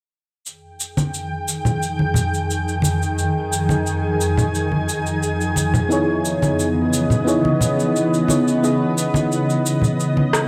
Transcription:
0.45 ambient pad F2 D#3 G#4 G5, cabasa
0.80 cabasa
0.97 high conga, cabasa
1.14 cabasa
1.48 cabasa
1.65 low conga, cabasa
1.83 cabasa
1.99 high conga
2.14 low conga, cabasa
2.34 cabasa
2.51 cabasa
2.68 cabasa
2.82 high conga, cabasa
3.02 cabasa
3.17 ambient pad G#5, cabasa
3.53 cabasa
3.69 high conga, cabasa
3.87 cabasa
4.21 cabasa
4.38 low conga, cabasa
4.55 cabasa
4.72 high conga
4.89 cabasa
5.07 cabasa
5.23 cabasa
5.41 cabasa
5.56 high conga, cabasa
5.74 low conga, cabasa
5.89 ambient pad C#3 E3 B3 D#5, fm electric piano B3 D#4 E4 G#4 C#5, cabasa
6.25 cabasa
6.42 high conga, cabasa
6.59 cabasa
6.93 cabasa
7.10 low conga, cabasa
7.25 fm electric piano B3 D#4 E4 G#4 C#5, cabasa
7.45 high conga
7.61 low conga, cabasa
7.80 cabasa
7.96 cabasa
8.14 cabasa
8.28 fm electric piano B3 D#4 E4 G#4 C#5, high conga, cabasa
8.48 cabasa
8.63 fm electric piano B3 D#4 E4 G#4 D#5, ambient pad D#5, cabasa
8.98 cabasa
9.14 high conga, cabasa
9.32 cabasa
9.50 cabasa
9.66 cabasa
9.82 low conga, cabasa
10.00 cabasa
10.17 high conga
10.33 cross-stick, cabasa

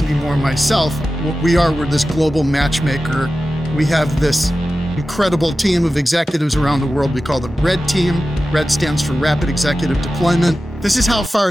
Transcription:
0.00 fingered electric bass D1, distorted electric guitar D2, kick
0.52 ride
1.04 fingered electric bass F1, distorted electric guitar F2, kick, ride
1.56 fingered electric bass D1, distorted electric guitar D2, kick, ride
2.08 fingered electric bass D1, distorted electric guitar D2, snare, ride
2.60 fingered electric bass D#1, distorted electric guitar D#2, kick, ride
2.88 snare
3.12 ride
3.65 ride
4.17 kick, ride
4.43 fingered electric bass F1, distorted electric guitar F2, kick
4.69 ride
4.96 fingered electric bass D1, distorted electric guitar D2
5.22 ride
5.49 fingered electric bass D1, distorted electric guitar D2
5.75 ride
6.27 snare, ride
6.53 fingered electric bass A1, distorted electric guitar A2, kick
6.79 fingered electric bass D1, distorted electric guitar D2, ride
7.06 fingered electric bass D1, distorted electric guitar D2
7.32 ride
7.58 fingered electric bass D1, distorted electric guitar D2, kick
7.85 ride
8.36 fingered electric bass D1, distorted electric guitar D2, kick, ride
8.89 ride
9.41 fingered electric bass F1, distorted electric guitar F2, kick, ride
9.94 fingered electric bass D1, distorted electric guitar D2, kick, ride
10.46 fingered electric bass D1, distorted electric guitar D2, snare, ride
10.99 fingered electric bass D#1, distorted electric guitar D#2, kick, ride

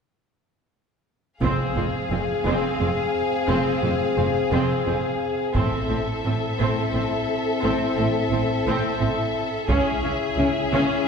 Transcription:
1.41 double bass section F1, cello section F2, french horn section C4 G#4, viola section C4, violin section G#4 F5, taiko
1.76 double bass section F1, cello section F2, viola section C4
2.11 double bass section F1, cello section F2, viola section C4
2.45 double bass section F1, cello section F2, viola section C4
2.79 double bass section F1, cello section F2, viola section C4
3.48 double bass section F1, cello section F2, viola section C4
3.83 double bass section F1, cello section F2, viola section C4
4.17 double bass section F1, cello section F2, viola section C4
4.52 double bass section F1, cello section F2, viola section C4
4.86 double bass section F1, cello section F2, viola section C4
5.55 double bass section A1, cello section A2, viola section C4, french horn section C4 E4, violin section A4 E5, taiko
5.89 double bass section A1, cello section A2, viola section C4
6.24 double bass section A1, cello section A2, viola section C4
6.59 double bass section A1, cello section A2, viola section C4
6.93 double bass section A1, cello section A2, viola section C4
7.62 double bass section A1, cello section A2, viola section C4
7.97 double bass section A1, cello section A2, viola section C4
8.31 double bass section A1, cello section A2, viola section C4
8.66 double bass section A1, cello section A2, viola section C4
9.00 double bass section A1, cello section A2, viola section C4
9.68 double bass section C#2, cello section C#3, french horn section C#4 E4, viola section C#4, violin section G#4 E5, taiko
10.03 double bass section C#2, cello section C#3, viola section C#4
10.38 double bass section C#2, cello section C#3, viola section C#4
10.73 double bass section C#2, cello section C#3, viola section C#4

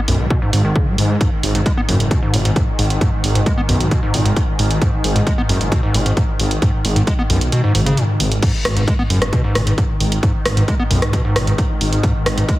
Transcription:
Already playing: synth drone G#2 D#3
0.08 detuned saw bass B1, acid bass F#2, open hi-hat
0.30 acid bass B2, kick
0.42 acid bass G#2
0.53 detuned saw bass G#1, acid bass G#2, open hi-hat
0.65 acid bass D#3
0.76 acid bass C#3, kick
0.87 acid bass G#3
0.98 detuned saw bass G#2, open hi-hat
1.21 acid bass G#2, kick, closed hi-hat
1.43 detuned saw bass G#1, open hi-hat
1.55 acid bass G#2, closed hi-hat
1.66 acid bass G#3, kick, closed hi-hat
1.77 acid bass B3
1.88 detuned saw bass F#1, acid bass F#2, open hi-hat
2.00 closed hi-hat
2.11 acid bass B2, kick, closed hi-hat
2.23 acid bass G#2
2.34 detuned saw bass G#1, acid bass B2, open hi-hat
2.45 acid bass G#2, closed hi-hat
2.56 acid bass G#2, kick, closed hi-hat
2.79 detuned saw bass G#1, open hi-hat
2.90 closed hi-hat
3.01 acid bass G#2, kick, closed hi-hat
3.24 detuned saw bass G#1, open hi-hat
3.35 acid bass G#2, closed hi-hat
3.46 acid bass G#3, kick, closed hi-hat
3.58 acid bass B3
3.69 detuned saw bass B1, acid bass F#2, open hi-hat
3.80 closed hi-hat
3.91 acid bass B2, kick, closed hi-hat
4.03 acid bass G#2
4.14 detuned saw bass G#1, acid bass B2, open hi-hat
4.25 acid bass G#2, closed hi-hat
4.36 acid bass G#2, kick, closed hi-hat
4.59 detuned saw bass G#1, open hi-hat
4.71 closed hi-hat
4.81 acid bass G#2, kick, closed hi-hat
5.04 detuned saw bass G#1, open hi-hat
5.15 acid bass G#2, closed hi-hat
5.26 acid bass G#3, kick, closed hi-hat
5.38 acid bass B3
5.49 detuned saw bass F#1, acid bass F#2, open hi-hat
5.61 closed hi-hat
5.72 acid bass B2, kick, closed hi-hat
5.83 acid bass G#2
5.94 detuned saw bass G#1, acid bass B2, open hi-hat
6.06 acid bass G#2, closed hi-hat
6.17 acid bass G#2, kick, closed hi-hat
6.40 detuned saw bass G#1, open hi-hat
6.51 closed hi-hat
6.62 acid bass G#2, kick, closed hi-hat
6.85 detuned saw bass G#1, open hi-hat
6.96 acid bass G#2, closed hi-hat
7.07 acid bass G#3, kick, closed hi-hat
7.19 acid bass B3
7.30 detuned saw bass B1, acid bass F#2, open hi-hat
7.41 closed hi-hat
7.52 acid bass B2, closed hi-hat
7.64 acid bass G#2
7.75 detuned saw bass G#1, acid bass G#2, open hi-hat
7.86 acid bass C#3, closed hi-hat
7.97 acid bass A2, closed hi-hat
8.20 detuned saw bass G#1, open hi-hat
8.32 closed hi-hat
8.42 acid bass G#2, synth drone G#2 D#3, kick, closed hi-hat, crash
8.65 detuned saw bass G#1, cross-stick, open hi-hat
8.77 acid bass G#2, closed hi-hat
8.88 acid bass G#3, kick, closed hi-hat
8.99 acid bass B3
9.10 detuned saw bass F#1, acid bass F#2, open hi-hat
9.22 cross-stick, closed hi-hat
9.33 acid bass B2, kick, closed hi-hat
9.44 acid bass G#2
9.55 detuned saw bass G#1, acid bass B2, cross-stick, open hi-hat
9.67 acid bass G#2, closed hi-hat
9.78 acid bass G#2, kick, closed hi-hat
10.00 detuned saw bass G#1, open hi-hat
10.12 closed hi-hat
10.23 acid bass G#2, kick, closed hi-hat
10.45 detuned saw bass G#1, cross-stick, open hi-hat
10.57 acid bass G#2, closed hi-hat
10.68 acid bass G#3, kick, closed hi-hat
10.80 acid bass B3
10.91 detuned saw bass B1, acid bass F#2, open hi-hat
11.02 cross-stick, closed hi-hat
11.13 acid bass B2, kick, closed hi-hat
11.25 acid bass G#2
11.36 detuned saw bass G#1, acid bass B2, cross-stick, open hi-hat
11.47 acid bass G#2, closed hi-hat
11.58 acid bass G#2, kick, closed hi-hat
11.81 detuned saw bass G#1, open hi-hat
11.93 closed hi-hat
12.03 acid bass G#2, kick, closed hi-hat
12.26 detuned saw bass G#1, cross-stick, open hi-hat
12.37 acid bass G#2, closed hi-hat
12.48 acid bass G#3, kick, closed hi-hat

